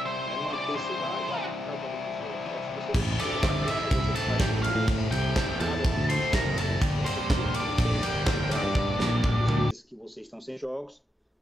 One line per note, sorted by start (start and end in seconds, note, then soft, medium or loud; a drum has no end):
0.00 0.51 C3 loud
0.00 0.52 E3 loud
0.00 0.29 G3 medium
0.00 0.28 C4 medium
0.00 0.27 E4 medium
0.06 0.50 C5 medium
0.28 0.52 G3 medium
0.28 0.53 C4 medium
0.28 0.54 E4 medium
0.52 0.99 C3 medium
0.52 1.00 E3 loud
0.52 0.78 G3 medium
0.52 0.77 C4 loud
0.52 0.76 E4 loud
0.52 0.75 D5 loud
0.76 1.00 G3 medium
0.76 1.02 C4 medium
0.76 1.02 E4 medium
0.76 1.45 C5 medium
1.00 1.97 C3 medium
1.00 2.45 E3 loud
1.00 1.73 G3 loud
1.00 1.73 C4 loud
1.00 1.72 E4 loud
1.72 2.22 G3 medium
1.72 2.22 C4 medium
1.72 2.20 E4 medium
2.21 2.45 G3 medium
2.21 2.46 C4 medium
2.21 2.47 E4 medium
2.45 2.92 C3 loud
2.45 2.93 E3 medium
2.45 2.70 G3 medium
2.45 2.70 C4 loud
2.45 2.68 E4 loud
2.69 2.93 G3 medium
2.69 2.94 C4 medium
2.69 2.94 E4 medium
2.93 3.15 A1 loud
2.93 4.38 A2 medium
2.93 4.39 E3 medium
2.93 3.68 A3 medium
2.93 3.67 C4 loud
2.93 3.65 E4 loud
2.93 kick loud
2.93 crash loud
3.19 3.42 E3 medium
3.19 3.43 C4 medium
3.19 3.65 D4 medium
3.19 3.43 E4 medium
3.19 3.43 A4 medium
3.19 3.69 D5 medium
3.19 ride medium
3.43 3.63 G1 loud
3.43 3.74 E3 medium
3.43 3.75 C4 medium
3.43 3.75 E4 medium
3.43 3.75 A4 medium
3.43 kick loud
3.43 snare loud
3.43 ride loud
3.66 4.16 A3 medium
3.66 4.15 C4 medium
3.66 4.14 E4 medium
3.66 4.13 E4 medium
3.66 4.17 E5 medium
3.66 ride medium
3.91 4.12 C2 loud
3.91 kick loud
3.91 ride loud
4.15 4.39 E3 medium
4.15 4.38 A3 medium
4.15 4.39 C4 medium
4.15 4.40 E4 medium
4.15 4.39 E4 medium
4.15 4.39 A4 medium
4.15 4.38 A4 medium
4.15 4.40 A5 loud
4.15 ride medium
4.27 4.68 A1 medium
4.38 4.85 A2 medium
4.38 4.86 E3 loud
4.38 4.71 E3 medium
4.38 4.64 A3 loud
4.38 4.62 C4 loud
4.38 4.71 C4 medium
4.38 4.71 E4 medium
4.38 4.61 E4 loud
4.38 4.51 G4 medium
4.38 4.72 A4 medium
4.38 4.47 G5 loud
4.38 kick loud
4.38 snare loud
4.38 ride loud
4.63 4.86 A3 medium
4.63 4.87 C4 medium
4.63 4.87 E4 medium
4.63 4.88 F4 medium
4.63 4.86 F5 medium
4.63 ride medium
4.75 5.06 A2 loud
4.86 5.84 A2 medium
4.86 5.84 E3 medium
4.86 5.61 A3 loud
4.86 5.60 C4 loud
4.86 5.58 E4 loud
4.86 kick loud
4.86 ride medium
5.11 5.32 C2 medium
5.11 5.35 E3 medium
5.11 5.35 C4 medium
5.11 5.35 E4 medium
5.11 5.57 G4 medium
5.11 5.36 A4 medium
5.11 5.57 G5 medium
5.11 ride medium
5.36 5.67 E3 medium
5.36 5.68 C4 medium
5.36 5.68 E4 medium
5.36 5.68 A4 medium
5.36 kick loud
5.36 snare loud
5.36 ride medium
5.60 5.91 E2 medium
5.60 6.08 A3 medium
5.60 6.07 C4 medium
5.60 6.06 E4 medium
5.60 6.06 A4 medium
5.60 6.05 A5 medium
5.60 ride medium
5.84 kick loud
5.84 ride loud
5.96 6.17 D2 medium
6.07 6.32 E3 medium
6.07 6.32 A3 medium
6.07 6.32 C4 medium
6.07 6.33 E4 medium
6.07 6.32 E4 medium
6.07 6.33 A4 medium
6.07 6.32 C5 medium
6.07 6.34 C6 loud
6.07 ride medium
6.32 6.79 A2 medium
6.32 6.80 E3 loud
6.32 6.64 E3 medium
6.32 6.57 A3 medium
6.32 6.64 C4 medium
6.32 6.56 C4 loud
6.32 6.65 E4 medium
6.32 6.55 E4 loud
6.32 6.65 A4 medium
6.32 6.57 A#4 medium
6.32 6.58 A#5 loud
6.32 kick loud
6.32 snare loud
6.32 ride loud
6.45 6.76 F#1 medium
6.56 6.81 A3 medium
6.56 6.80 C4 medium
6.56 6.80 E4 medium
6.56 6.81 A4 medium
6.56 6.81 A5 medium
6.56 snare soft
6.56 ride medium
6.79 7.02 G1 loud
6.79 8.25 G2 loud
6.79 7.78 D3 loud
6.79 7.55 G3 medium
6.79 7.54 A#3 loud
6.79 7.53 D4 loud
6.79 7.53 G4 loud
6.79 kick loud
6.79 ride loud
7.05 7.28 G3 medium
7.05 7.29 A#3 medium
7.05 7.51 C4 medium
7.05 7.30 D4 medium
7.05 7.29 A#4 medium
7.05 7.55 C5 medium
7.05 ride medium
7.30 7.50 E1 loud
7.30 7.61 G3 medium
7.30 7.61 A#3 medium
7.30 7.62 D4 medium
7.30 7.62 A#4 medium
7.30 kick loud
7.30 snare loud
7.30 ride loud
7.53 8.03 G3 medium
7.53 8.02 A#3 medium
7.53 8.02 D4 medium
7.53 8.00 D4 medium
7.53 8.01 G4 medium
7.53 8.05 D5 medium
7.53 ride medium
7.78 7.99 A#1 loud
7.78 kick loud
7.78 ride loud
8.02 8.25 G3 medium
8.02 8.26 G3 medium
8.02 8.26 A#3 medium
8.02 8.27 D4 medium
8.02 8.26 D4 medium
8.02 8.26 G4 medium
8.02 8.49 G4 medium
8.02 8.27 A#4 medium
8.02 8.53 G5 loud
8.02 ride medium
8.14 8.56 G1 medium
8.25 8.73 G2 medium
8.25 8.74 D3 loud
8.25 8.51 G3 loud
8.25 8.58 G3 medium
8.25 8.50 A#3 loud
8.25 8.58 A#3 medium
8.25 8.50 D4 loud
8.25 8.58 D4 medium
8.25 8.49 G4 loud
8.25 8.59 A#4 medium
8.25 kick loud
8.25 snare loud
8.25 ride loud
8.50 8.74 G3 medium
8.50 8.75 A#3 medium
8.50 8.75 D4 medium
8.50 9.71 D4 medium
8.50 8.75 G4 medium
8.50 9.71 D5 medium
8.50 snare soft
8.50 ride medium
8.63 8.94 G2 loud
8.75 9.71 G2 loud
8.75 9.71 D3 loud
8.75 9.48 G3 loud
8.75 9.47 A#3 loud
8.75 9.46 D4 loud
8.75 9.46 G4 medium
8.75 kick loud
8.99 9.20 A#1 medium
8.99 9.22 G3 medium
8.99 9.22 A#3 medium
8.99 9.23 D4 medium
8.99 9.24 A#4 medium
8.99 snare medium
9.24 9.55 G3 medium
9.24 9.55 A#3 medium
9.24 9.55 D4 medium
9.24 9.56 A#4 medium
9.24 kick loud
9.24 mid tom medium
9.47 9.71 D2 medium
9.47 9.71 G3 medium
9.47 9.71 A#3 medium
9.47 9.71 D4 medium
9.47 9.71 G4 medium
9.47 mid tom medium